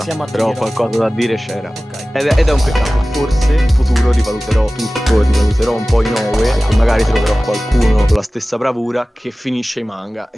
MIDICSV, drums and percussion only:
0, 0, Header, 1, 2, 480
1, 0, Start_track
1, 0, Tempo, 550459
1, 99, Time_signature, 4, 2, 24, 8
1, 7112, End_track
2, 0, Start_track
2, 0, Title_t, "Drums"
2, 4, Note_on_c, 9, 42, 66
2, 92, Note_off_c, 9, 42, 0
2, 94, Note_on_c, 9, 42, 88
2, 181, Note_off_c, 9, 42, 0
2, 244, Note_on_c, 9, 42, 43
2, 331, Note_off_c, 9, 42, 0
2, 344, Note_on_c, 9, 42, 67
2, 431, Note_off_c, 9, 42, 0
2, 481, Note_on_c, 9, 42, 23
2, 497, Note_off_c, 9, 42, 0
2, 497, Note_on_c, 9, 42, 27
2, 546, Note_off_c, 9, 42, 0
2, 546, Note_on_c, 9, 42, 30
2, 573, Note_off_c, 9, 42, 0
2, 573, Note_on_c, 9, 42, 35
2, 580, Note_off_c, 9, 42, 0
2, 580, Note_on_c, 9, 42, 76
2, 622, Note_off_c, 9, 42, 0
2, 622, Note_on_c, 9, 42, 40
2, 655, Note_off_c, 9, 42, 0
2, 655, Note_on_c, 9, 42, 44
2, 742, Note_off_c, 9, 42, 0
2, 812, Note_on_c, 9, 42, 75
2, 899, Note_off_c, 9, 42, 0
2, 1061, Note_on_c, 9, 42, 83
2, 1148, Note_off_c, 9, 42, 0
2, 1297, Note_on_c, 9, 42, 69
2, 1384, Note_off_c, 9, 42, 0
2, 1535, Note_on_c, 9, 42, 78
2, 1623, Note_off_c, 9, 42, 0
2, 1691, Note_on_c, 9, 42, 64
2, 1735, Note_off_c, 9, 42, 0
2, 1735, Note_on_c, 9, 42, 69
2, 1822, Note_off_c, 9, 42, 0
2, 1921, Note_on_c, 9, 42, 68
2, 2008, Note_off_c, 9, 42, 0
2, 2011, Note_on_c, 9, 54, 45
2, 2013, Note_on_c, 9, 42, 93
2, 2020, Note_on_c, 9, 36, 125
2, 2021, Note_on_c, 9, 49, 105
2, 2098, Note_off_c, 9, 54, 0
2, 2100, Note_off_c, 9, 42, 0
2, 2107, Note_off_c, 9, 36, 0
2, 2108, Note_off_c, 9, 49, 0
2, 2164, Note_on_c, 9, 54, 20
2, 2166, Note_on_c, 9, 42, 56
2, 2251, Note_off_c, 9, 54, 0
2, 2252, Note_off_c, 9, 42, 0
2, 2252, Note_on_c, 9, 42, 81
2, 2260, Note_on_c, 9, 54, 78
2, 2339, Note_off_c, 9, 42, 0
2, 2347, Note_off_c, 9, 54, 0
2, 2403, Note_on_c, 9, 54, 33
2, 2489, Note_off_c, 9, 54, 0
2, 2489, Note_on_c, 9, 54, 46
2, 2493, Note_on_c, 9, 39, 113
2, 2495, Note_on_c, 9, 42, 86
2, 2577, Note_off_c, 9, 54, 0
2, 2580, Note_off_c, 9, 39, 0
2, 2582, Note_off_c, 9, 42, 0
2, 2647, Note_on_c, 9, 54, 21
2, 2735, Note_off_c, 9, 54, 0
2, 2741, Note_on_c, 9, 42, 80
2, 2741, Note_on_c, 9, 54, 71
2, 2828, Note_off_c, 9, 42, 0
2, 2828, Note_off_c, 9, 54, 0
2, 2883, Note_on_c, 9, 54, 31
2, 2970, Note_off_c, 9, 54, 0
2, 2976, Note_on_c, 9, 54, 37
2, 2977, Note_on_c, 9, 42, 91
2, 3063, Note_off_c, 9, 54, 0
2, 3064, Note_off_c, 9, 42, 0
2, 3122, Note_on_c, 9, 54, 20
2, 3125, Note_on_c, 9, 37, 37
2, 3209, Note_off_c, 9, 54, 0
2, 3212, Note_off_c, 9, 37, 0
2, 3218, Note_on_c, 9, 36, 98
2, 3219, Note_on_c, 9, 54, 72
2, 3305, Note_off_c, 9, 36, 0
2, 3306, Note_off_c, 9, 54, 0
2, 3361, Note_on_c, 9, 54, 30
2, 3448, Note_off_c, 9, 54, 0
2, 3453, Note_on_c, 9, 54, 40
2, 3458, Note_on_c, 9, 39, 116
2, 3464, Note_on_c, 9, 42, 91
2, 3540, Note_off_c, 9, 54, 0
2, 3545, Note_off_c, 9, 39, 0
2, 3551, Note_off_c, 9, 42, 0
2, 3604, Note_on_c, 9, 42, 70
2, 3610, Note_on_c, 9, 54, 19
2, 3656, Note_off_c, 9, 42, 0
2, 3656, Note_on_c, 9, 42, 75
2, 3697, Note_off_c, 9, 54, 0
2, 3699, Note_on_c, 9, 54, 73
2, 3743, Note_off_c, 9, 42, 0
2, 3787, Note_off_c, 9, 54, 0
2, 3842, Note_on_c, 9, 54, 32
2, 3848, Note_on_c, 9, 42, 80
2, 3929, Note_off_c, 9, 54, 0
2, 3935, Note_off_c, 9, 42, 0
2, 3936, Note_on_c, 9, 42, 92
2, 3937, Note_on_c, 9, 36, 127
2, 3940, Note_on_c, 9, 54, 41
2, 4023, Note_off_c, 9, 42, 0
2, 4025, Note_off_c, 9, 36, 0
2, 4027, Note_off_c, 9, 54, 0
2, 4081, Note_on_c, 9, 42, 55
2, 4086, Note_on_c, 9, 54, 18
2, 4168, Note_off_c, 9, 42, 0
2, 4173, Note_off_c, 9, 54, 0
2, 4175, Note_on_c, 9, 42, 87
2, 4180, Note_on_c, 9, 54, 80
2, 4263, Note_off_c, 9, 42, 0
2, 4268, Note_off_c, 9, 54, 0
2, 4321, Note_on_c, 9, 42, 54
2, 4325, Note_on_c, 9, 54, 27
2, 4327, Note_on_c, 9, 37, 43
2, 4408, Note_off_c, 9, 42, 0
2, 4412, Note_off_c, 9, 54, 0
2, 4414, Note_off_c, 9, 37, 0
2, 4421, Note_on_c, 9, 54, 43
2, 4422, Note_on_c, 9, 39, 126
2, 4422, Note_on_c, 9, 42, 82
2, 4508, Note_off_c, 9, 54, 0
2, 4509, Note_off_c, 9, 39, 0
2, 4509, Note_off_c, 9, 42, 0
2, 4563, Note_on_c, 9, 54, 21
2, 4650, Note_off_c, 9, 54, 0
2, 4653, Note_on_c, 9, 42, 83
2, 4662, Note_on_c, 9, 54, 79
2, 4740, Note_off_c, 9, 42, 0
2, 4749, Note_off_c, 9, 54, 0
2, 4804, Note_on_c, 9, 36, 64
2, 4809, Note_on_c, 9, 54, 31
2, 4891, Note_off_c, 9, 36, 0
2, 4897, Note_off_c, 9, 54, 0
2, 4900, Note_on_c, 9, 54, 37
2, 4902, Note_on_c, 9, 42, 90
2, 4987, Note_off_c, 9, 54, 0
2, 4989, Note_off_c, 9, 42, 0
2, 5041, Note_on_c, 9, 54, 19
2, 5128, Note_off_c, 9, 54, 0
2, 5129, Note_on_c, 9, 54, 76
2, 5132, Note_on_c, 9, 42, 86
2, 5138, Note_on_c, 9, 36, 110
2, 5142, Note_on_c, 9, 37, 51
2, 5188, Note_off_c, 9, 37, 0
2, 5188, Note_on_c, 9, 37, 41
2, 5216, Note_off_c, 9, 54, 0
2, 5219, Note_off_c, 9, 42, 0
2, 5223, Note_off_c, 9, 37, 0
2, 5223, Note_on_c, 9, 37, 34
2, 5225, Note_off_c, 9, 36, 0
2, 5283, Note_on_c, 9, 39, 34
2, 5286, Note_on_c, 9, 54, 29
2, 5287, Note_off_c, 9, 37, 0
2, 5287, Note_on_c, 9, 37, 29
2, 5302, Note_off_c, 9, 37, 0
2, 5302, Note_on_c, 9, 37, 24
2, 5352, Note_off_c, 9, 37, 0
2, 5352, Note_on_c, 9, 37, 19
2, 5370, Note_off_c, 9, 39, 0
2, 5374, Note_off_c, 9, 54, 0
2, 5376, Note_on_c, 9, 42, 81
2, 5377, Note_on_c, 9, 39, 116
2, 5379, Note_on_c, 9, 54, 41
2, 5439, Note_off_c, 9, 37, 0
2, 5464, Note_off_c, 9, 39, 0
2, 5464, Note_off_c, 9, 42, 0
2, 5466, Note_off_c, 9, 54, 0
2, 5527, Note_on_c, 9, 42, 69
2, 5532, Note_on_c, 9, 54, 22
2, 5571, Note_off_c, 9, 42, 0
2, 5571, Note_on_c, 9, 42, 85
2, 5619, Note_off_c, 9, 54, 0
2, 5619, Note_on_c, 9, 54, 73
2, 5658, Note_off_c, 9, 42, 0
2, 5706, Note_off_c, 9, 54, 0
2, 5763, Note_on_c, 9, 42, 84
2, 5763, Note_on_c, 9, 54, 32
2, 5850, Note_off_c, 9, 42, 0
2, 5850, Note_off_c, 9, 54, 0
2, 5858, Note_on_c, 9, 36, 126
2, 5861, Note_on_c, 9, 54, 40
2, 5863, Note_on_c, 9, 42, 90
2, 5945, Note_off_c, 9, 36, 0
2, 5948, Note_off_c, 9, 54, 0
2, 5950, Note_off_c, 9, 42, 0
2, 6005, Note_on_c, 9, 54, 19
2, 6007, Note_on_c, 9, 42, 54
2, 6092, Note_off_c, 9, 54, 0
2, 6094, Note_off_c, 9, 42, 0
2, 6096, Note_on_c, 9, 54, 72
2, 6102, Note_on_c, 9, 42, 84
2, 6184, Note_off_c, 9, 54, 0
2, 6189, Note_off_c, 9, 42, 0
2, 6245, Note_on_c, 9, 54, 30
2, 6332, Note_off_c, 9, 54, 0
2, 6339, Note_on_c, 9, 39, 120
2, 6339, Note_on_c, 9, 54, 41
2, 6343, Note_on_c, 9, 42, 93
2, 6426, Note_off_c, 9, 39, 0
2, 6427, Note_off_c, 9, 54, 0
2, 6430, Note_off_c, 9, 42, 0
2, 6485, Note_on_c, 9, 54, 20
2, 6572, Note_off_c, 9, 54, 0
2, 6574, Note_on_c, 9, 42, 74
2, 6579, Note_on_c, 9, 54, 68
2, 6661, Note_off_c, 9, 42, 0
2, 6666, Note_off_c, 9, 54, 0
2, 6729, Note_on_c, 9, 54, 28
2, 6813, Note_on_c, 9, 42, 81
2, 6815, Note_off_c, 9, 54, 0
2, 6815, Note_on_c, 9, 54, 41
2, 6900, Note_off_c, 9, 42, 0
2, 6902, Note_off_c, 9, 54, 0
2, 6965, Note_on_c, 9, 54, 20
2, 6968, Note_on_c, 9, 37, 35
2, 7051, Note_on_c, 9, 42, 73
2, 7052, Note_off_c, 9, 54, 0
2, 7056, Note_off_c, 9, 37, 0
2, 7057, Note_on_c, 9, 36, 109
2, 7057, Note_on_c, 9, 54, 67
2, 7112, Note_off_c, 9, 36, 0
2, 7112, Note_off_c, 9, 42, 0
2, 7112, Note_off_c, 9, 54, 0
2, 7112, End_track
0, 0, End_of_file